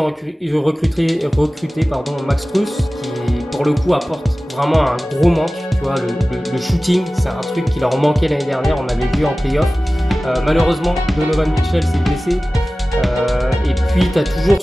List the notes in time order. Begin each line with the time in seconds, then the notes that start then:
0.84 D3 B3 C#4, kick, closed hi-hat
0.96 closed hi-hat
1.09 closed hi-hat
1.21 closed hi-hat
1.33 kick, closed hi-hat
1.45 closed hi-hat
1.57 closed hi-hat
1.70 closed hi-hat
1.82 kick, closed hi-hat
1.94 closed hi-hat
2.06 closed hi-hat
2.18 closed hi-hat
2.30 kick, closed hi-hat
2.43 closed hi-hat
2.55 closed hi-hat
2.67 closed hi-hat
2.79 kick, closed hi-hat
2.92 closed hi-hat
3.04 closed hi-hat
3.16 closed hi-hat
3.28 kick, closed hi-hat
3.40 closed hi-hat
3.53 closed hi-hat
3.65 closed hi-hat
3.77 kick, closed hi-hat
3.89 closed hi-hat
4.01 closed hi-hat
4.14 closed hi-hat
4.26 kick, closed hi-hat
4.38 closed hi-hat
4.50 closed hi-hat
4.62 closed hi-hat
4.74 F#3 A4 C#5 F#5, kick, closed hi-hat
4.87 closed hi-hat
4.99 closed hi-hat
5.11 closed hi-hat
5.23 kick, closed hi-hat
5.35 closed hi-hat
5.48 closed hi-hat
5.60 closed hi-hat
5.72 kick, closed hi-hat
5.84 closed hi-hat
5.96 closed hi-hat
6.09 closed hi-hat
6.21 kick, closed hi-hat
6.33 closed hi-hat
6.45 closed hi-hat
6.58 closed hi-hat
6.70 B4, kick, closed hi-hat
6.82 closed hi-hat
6.94 closed hi-hat
7.06 closed hi-hat
7.18 kick, closed hi-hat
7.31 closed hi-hat
7.43 closed hi-hat
7.55 closed hi-hat
7.67 kick, closed hi-hat
7.79 closed hi-hat
7.92 closed hi-hat
8.04 closed hi-hat
8.16 kick, closed hi-hat
8.28 closed hi-hat
8.40 closed hi-hat
8.53 closed hi-hat
8.65 E1 E3 G3 E4 G4, kick, closed hi-hat
8.77 closed hi-hat
8.89 E1, closed hi-hat
9.01 E1 G4, closed hi-hat
9.13 E1, kick, snare, closed hi-hat
9.25 G4, closed hi-hat
9.38 E1, closed hi-hat
9.50 E1, closed hi-hat
9.62 B1 G4, kick, closed hi-hat
9.74 B1, closed hi-hat
9.87 B1, closed hi-hat
9.99 B1, closed hi-hat
10.11 E1 A4, kick, snare, closed hi-hat
10.23 closed hi-hat
10.35 E1, closed hi-hat
10.48 E1, closed hi-hat
10.60 E1 F#4, kick, closed hi-hat
10.72 closed hi-hat
10.84 E1, closed hi-hat
10.96 E1 F#4, closed hi-hat
11.09 G1, kick, snare, closed hi-hat
11.21 F#4, closed hi-hat
11.33 G1, closed hi-hat
11.45 G1, closed hi-hat
11.57 E2 F#4, kick, closed hi-hat
11.69 E2, closed hi-hat
11.82 E2, closed hi-hat
11.94 E2, snare, closed hi-hat
12.06 E1 G4, kick, snare, closed hi-hat
12.18 closed hi-hat
12.30 E1, closed hi-hat
12.43 E1, closed hi-hat
12.55 F#1 F#3 A#4 C#5, kick, closed hi-hat
12.67 closed hi-hat
12.79 F#1, closed hi-hat
12.91 F#1 A#4, closed hi-hat
13.04 F#1, kick, snare, closed hi-hat
13.16 A#4, closed hi-hat
13.28 F#1, closed hi-hat
13.40 F#1, closed hi-hat
13.52 C#2 A#4, kick, closed hi-hat
13.65 C#2, closed hi-hat
13.77 C#2, closed hi-hat
13.89 C#2, closed hi-hat
14.01 F#1 A#4, kick, snare, closed hi-hat
14.14 closed hi-hat
14.26 F#1, closed hi-hat
14.38 F#1, closed hi-hat
14.50 F#1 F#4, kick, closed hi-hat